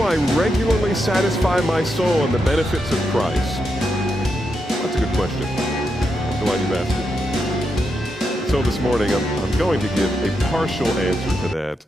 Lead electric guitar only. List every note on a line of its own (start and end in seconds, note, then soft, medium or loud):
2.78 2.92 D5 medium
2.93 3.22 D5 medium
3.21 3.77 F#5 loud
3.82 4.23 G#5 loud
4.25 4.54 A5 loud
4.54 4.69 F#5 medium
4.69 4.80 F#5 medium
4.80 5.15 F5 medium
5.15 5.23 F#5 loud
5.44 6.05 G#5 medium
6.05 6.78 F#5 loud
6.75 6.91 F5 medium
6.92 7.36 F#5 medium
7.36 7.64 F5 medium
7.64 7.69 D5 medium
7.77 8.62 C5 medium
9.81 9.95 D5 medium
9.96 10.25 D5 medium
10.26 10.31 D5 medium
10.41 10.87 F5 medium
10.86 11.12 G5 medium
11.14 11.28 G5 loud
11.28 11.54 A5 loud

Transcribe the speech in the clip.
I regularly satisfy my soul in the benefits of Christ? Well, that's a good question. I'm glad you've asked it. And so this morning, I'm, I'm going to give a partial answer to that.